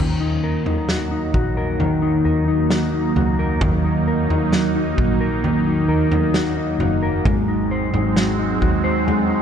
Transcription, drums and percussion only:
0.66 floor tom medium
0.89 snare medium
1.34 kick medium
1.34 floor tom medium
1.80 floor tom medium
2.70 snare loud
3.16 floor tom medium
3.61 kick loud
3.61 floor tom loud
4.30 floor tom medium
4.53 snare medium
4.98 kick medium
5.44 floor tom medium
6.12 floor tom medium
6.34 snare loud
6.80 floor tom medium
7.25 kick loud
7.25 floor tom loud
7.94 floor tom medium
8.17 snare loud
8.62 kick medium
9.08 floor tom medium

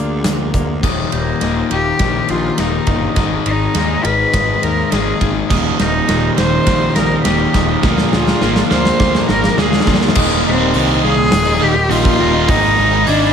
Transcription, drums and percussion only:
0.24 snare loud
0.24 closed hi-hat medium
0.54 kick medium
0.54 closed hi-hat medium
0.83 kick medium
0.83 snare soft
0.83 crash medium
1.12 ride medium
1.41 snare soft
1.41 ride medium
1.71 ride medium
1.99 kick medium
1.99 snare medium
1.99 ride medium
2.29 ride medium
2.58 snare medium
2.58 ride medium
2.87 kick medium
2.87 ride medium
3.16 kick medium
3.16 snare medium
3.16 ride medium
3.46 ride medium
3.75 snare medium
3.75 ride medium
4.05 ride medium
4.34 kick medium
4.34 snare medium
4.34 ride loud
4.63 ride medium
4.92 snare medium
4.92 ride medium
5.21 kick medium
5.21 ride medium
5.50 kick loud
5.50 snare medium
5.50 crash medium
5.79 snare medium
5.79 ride medium
6.09 snare medium
6.09 ride medium
6.38 snare medium
6.38 ride medium
6.67 kick medium
6.67 snare medium
6.67 ride medium
6.96 snare medium
6.96 ride medium
7.25 snare medium
7.25 ride medium
7.54 kick medium
7.54 snare medium
7.54 ride medium
7.83 kick loud
7.83 snare medium
7.98 snare medium
8.13 snare medium
8.27 snare medium
8.41 snare medium
8.56 snare loud
8.71 snare medium
8.85 snare loud
9.00 kick medium
9.00 snare loud
9.15 snare medium
9.29 snare medium
9.44 snare loud
9.58 snare loud
9.73 snare loud
9.80 snare loud
9.87 kick medium
9.87 snare loud
9.94 snare loud
10.01 snare loud
10.08 snare loud
10.15 kick loud
10.15 crash loud
10.74 open hi-hat medium
11.32 snare loud
11.32 open hi-hat medium
11.91 open hi-hat medium
12.05 kick medium
12.49 kick loud
12.49 open hi-hat medium
13.07 open hi-hat medium

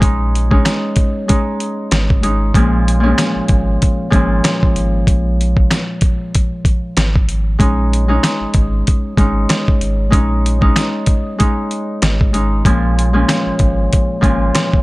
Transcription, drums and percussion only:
0.02 kick loud
0.02 closed hi-hat medium
0.35 closed hi-hat medium
0.51 kick medium
0.65 cross-stick medium
0.65 snare loud
0.65 closed hi-hat medium
0.96 kick loud
0.96 closed hi-hat medium
1.29 kick medium
1.29 closed hi-hat medium
1.60 closed hi-hat medium
1.91 cross-stick medium
1.91 snare loud
1.91 closed hi-hat medium
2.10 kick medium
2.23 closed hi-hat medium
2.54 kick loud
2.54 closed hi-hat medium
2.88 closed hi-hat medium
3.18 cross-stick medium
3.18 snare loud
3.18 closed hi-hat medium
3.48 kick medium
3.48 closed hi-hat medium
3.82 kick medium
3.82 closed hi-hat loud
4.12 kick loud
4.12 closed hi-hat medium
4.44 cross-stick medium
4.44 snare loud
4.44 closed hi-hat medium
4.63 kick medium
4.76 closed hi-hat medium
5.07 kick loud
5.07 closed hi-hat medium
5.41 closed hi-hat medium
5.57 kick loud
5.71 cross-stick medium
5.71 snare loud
5.71 closed hi-hat medium
6.01 kick loud
6.01 closed hi-hat medium
6.35 kick medium
6.35 closed hi-hat loud
6.65 kick loud
6.65 closed hi-hat medium
6.97 cross-stick medium
6.97 snare loud
6.97 closed hi-hat medium
7.16 kick medium
7.29 closed hi-hat medium
7.60 kick loud
7.60 closed hi-hat medium
7.93 closed hi-hat medium
8.23 cross-stick medium
8.23 snare loud
8.23 closed hi-hat medium
8.54 kick loud
8.54 closed hi-hat medium
8.87 kick medium
8.87 closed hi-hat medium
9.17 kick loud
9.17 closed hi-hat medium
9.49 cross-stick medium
9.49 snare loud
9.49 closed hi-hat medium
9.68 kick medium
9.81 closed hi-hat medium
10.12 kick loud
10.12 closed hi-hat medium
10.46 closed hi-hat medium
10.62 kick medium
10.76 cross-stick medium
10.76 snare loud
10.76 closed hi-hat medium
11.06 kick loud
11.06 closed hi-hat medium
11.40 kick medium
11.40 closed hi-hat medium
11.71 closed hi-hat medium
12.02 cross-stick medium
12.02 snare loud
12.02 closed hi-hat medium
12.21 kick medium
12.34 closed hi-hat medium
12.65 kick loud
12.65 closed hi-hat medium
12.99 closed hi-hat medium
13.29 cross-stick medium
13.29 snare loud
13.29 closed hi-hat medium
13.59 kick loud
13.59 closed hi-hat medium
13.93 kick medium
13.93 closed hi-hat medium
14.23 kick medium
14.23 closed hi-hat medium
14.55 cross-stick medium
14.55 snare loud
14.55 closed hi-hat medium
14.73 kick medium

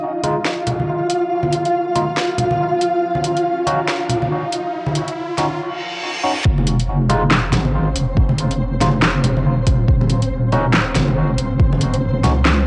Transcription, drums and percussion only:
0.23 closed hi-hat medium
0.23 high conga medium
0.45 snare loud
0.67 closed hi-hat medium
0.67 low conga medium
0.80 high conga medium
1.10 closed hi-hat medium
1.43 high conga medium
1.53 closed hi-hat medium
1.65 closed hi-hat soft
1.95 closed hi-hat medium
1.95 high conga medium
2.17 snare loud
2.38 closed hi-hat medium
2.38 low conga medium
2.51 high conga medium
2.81 closed hi-hat medium
3.15 high conga medium
3.24 closed hi-hat medium
3.37 closed hi-hat soft
3.67 closed hi-hat medium
3.67 high conga medium
3.88 snare loud
4.09 closed hi-hat medium
4.09 low conga medium
4.22 high conga medium
4.52 closed hi-hat medium
4.87 high conga loud
4.95 closed hi-hat medium
5.08 closed hi-hat soft
5.38 snare medium
5.38 closed hi-hat medium
5.38 high conga medium
6.45 kick loud
6.58 high conga medium
6.67 closed hi-hat medium
6.79 closed hi-hat soft
7.10 closed hi-hat medium
7.10 high conga medium
7.10 low conga loud
7.31 snare loud
7.31 clap medium
7.52 snare medium
7.52 closed hi-hat medium
7.52 low conga medium
7.65 high conga medium
7.96 closed hi-hat medium
8.17 kick loud
8.29 high conga medium
8.38 closed hi-hat medium
8.51 closed hi-hat soft
8.81 snare medium
8.81 closed hi-hat medium
8.81 high conga medium
8.81 low conga loud
9.02 snare loud
9.02 clap medium
9.24 closed hi-hat medium
9.24 low conga medium
9.37 high conga medium
9.67 kick loud
9.67 closed hi-hat medium
9.88 kick loud
10.01 high conga medium
10.10 closed hi-hat medium
10.22 closed hi-hat soft
10.52 closed hi-hat medium
10.52 high conga medium
10.52 low conga loud
10.74 snare loud
10.74 clap medium
10.95 snare medium
10.95 closed hi-hat medium
10.95 low conga medium
11.08 high conga medium
11.38 closed hi-hat medium
11.60 kick loud
11.73 high conga loud
11.81 closed hi-hat medium
11.94 closed hi-hat soft
12.24 snare medium
12.24 closed hi-hat medium
12.24 high conga medium
12.24 low conga medium
12.45 snare loud
12.45 clap medium

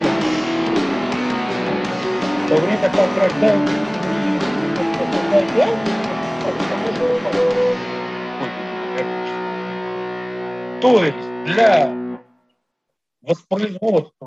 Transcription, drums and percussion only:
0.03 snare loud
0.03 open hi-hat medium
0.21 kick loud
0.21 crash loud
0.67 kick medium
0.75 snare loud
0.75 open hi-hat medium
1.12 kick loud
1.12 open hi-hat medium
1.30 kick medium
1.49 snare medium
1.66 floor tom loud
1.84 kick loud
1.84 crash loud
2.03 kick medium
2.03 open hi-hat medium
2.21 snare loud
2.21 open hi-hat medium
2.39 open hi-hat medium
2.48 kick medium
2.56 kick loud
2.56 open hi-hat medium
2.75 open hi-hat medium
2.93 snare loud
2.93 open hi-hat medium
3.11 open hi-hat medium
3.29 kick loud
3.29 open hi-hat medium
3.48 kick medium
3.48 open hi-hat medium
3.66 snare loud
3.66 open hi-hat medium
3.85 open hi-hat medium
3.94 kick medium
4.03 kick medium
4.03 open hi-hat medium
4.22 open hi-hat soft
4.40 snare loud
4.40 open hi-hat medium
4.58 open hi-hat medium
4.76 kick loud
4.76 open hi-hat medium
4.94 kick medium
4.94 open hi-hat medium
5.12 snare loud
5.12 open hi-hat medium
5.30 open hi-hat medium
5.39 kick medium
5.48 kick medium
5.48 open hi-hat medium
5.66 open hi-hat medium
5.85 snare loud
5.85 open hi-hat medium
6.04 kick loud
6.04 open hi-hat medium
6.23 open hi-hat medium
6.41 kick medium
6.41 open hi-hat medium
6.59 snare loud
6.59 open hi-hat medium
6.77 open hi-hat medium
6.87 kick medium
6.95 kick medium
6.95 open hi-hat medium
7.14 open hi-hat soft
7.32 snare loud
7.32 open hi-hat medium
7.51 kick medium
7.51 crash medium

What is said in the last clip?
росла. В то время как рождаемость евреев, прибывших из Азии Африки, ну, как положено, падала в ходе демографического перехода. То есть для воспроизводства